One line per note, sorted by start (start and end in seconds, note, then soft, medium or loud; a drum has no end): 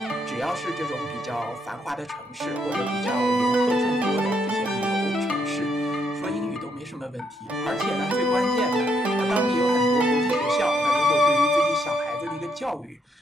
0.00 0.12 A3 medium
0.07 1.06 D4 medium
0.07 2.05 D5 medium
0.07 high woodblock medium
0.11 2.07 D3 medium
1.06 1.22 C#4 medium
1.22 1.38 C4 medium
1.38 2.03 B3 medium
1.42 high woodblock soft
2.09 high woodblock soft
2.09 low woodblock soft
2.40 2.76 D3 medium
2.40 2.56 D4 medium
2.40 2.77 D4 medium
2.40 2.57 D5 medium
2.56 2.72 E4 medium
2.56 2.76 E5 medium
2.72 3.08 G3 medium
2.72 2.85 G4 medium
2.72 2.88 G4 medium
2.72 2.81 G5 medium
2.72 high woodblock medium
2.80 2.91 E5 medium
2.87 3.05 G4 medium
2.87 3.06 G4 medium
2.87 3.09 G5 medium
3.04 4.04 B3 medium
3.04 3.14 B4 medium
3.04 3.52 B4 medium
3.04 3.73 B5 loud
3.12 3.22 D5 medium
3.20 3.72 B4 medium
3.40 high woodblock soft
3.54 3.69 B4 medium
3.70 4.00 A4 medium
3.70 4.03 A4 medium
3.70 4.05 A5 medium
4.02 4.52 G3 medium
4.02 4.17 G4 medium
4.02 4.32 G4 medium
4.02 4.19 G5 medium
4.02 high woodblock medium
4.18 4.31 A4 medium
4.18 4.27 A5 medium
4.26 4.34 B5 medium
4.30 4.49 A4 medium
4.30 4.48 A4 medium
4.30 4.49 A5 medium
4.49 4.68 A3 medium
4.49 4.65 A4 medium
4.49 4.65 A5 medium
4.66 5.32 G3 medium
4.66 4.81 G4 medium
4.66 5.15 G4 medium
4.66 4.81 G5 medium
4.66 low woodblock soft
4.83 5.27 G4 medium
4.83 5.16 G5 medium
5.14 5.31 E4 medium
5.14 5.32 E5 medium
5.29 6.56 D3 medium
5.29 6.25 D4 medium
5.29 6.20 D4 medium
5.29 6.56 D5 medium
5.29 high woodblock medium
5.94 high woodblock medium
6.23 6.55 E4 medium
6.23 6.53 E4 medium
6.56 high woodblock medium
7.19 low woodblock soft
7.48 7.83 D3 medium
7.48 7.66 D4 medium
7.48 7.78 D4 medium
7.48 7.68 D5 medium
7.65 7.79 E4 medium
7.65 7.83 E5 medium
7.80 8.12 G3 medium
7.80 8.09 G4 medium
7.80 8.13 G5 medium
7.80 high woodblock medium
8.09 9.06 B3 medium
8.09 8.69 B4 loud
8.09 8.55 B4 medium
8.09 8.77 B5 loud
8.44 high woodblock soft
8.58 8.72 B4 medium
8.72 8.86 A4 medium
8.72 8.82 A5 medium
8.80 8.90 G5 medium
8.86 9.03 A4 medium
8.86 9.04 A4 medium
8.86 9.07 A5 medium
9.04 9.38 G3 medium
9.04 9.37 G4 medium
9.04 9.18 G4 medium
9.04 9.14 G5 loud
9.04 high woodblock soft
9.12 9.22 A5 medium
9.19 9.36 G4 medium
9.19 9.31 G5 loud
9.30 9.41 D6 medium
9.36 10.33 B3 loud
9.36 10.01 B4 medium
9.36 9.96 B4 medium
9.36 10.04 B5 loud
9.69 low woodblock soft
10.00 10.31 A4 medium
10.00 10.29 A4 medium
10.00 10.36 A5 loud
10.29 12.60 D4 loud
10.29 10.64 B4 medium
10.29 12.56 D5 loud
10.29 high woodblock medium
10.34 12.62 D6 loud
10.64 10.82 C5 medium
10.82 11.00 C#5 medium
10.95 high woodblock soft
10.95 low woodblock soft
11.00 12.55 D5 medium
11.60 high woodblock medium
12.27 low woodblock medium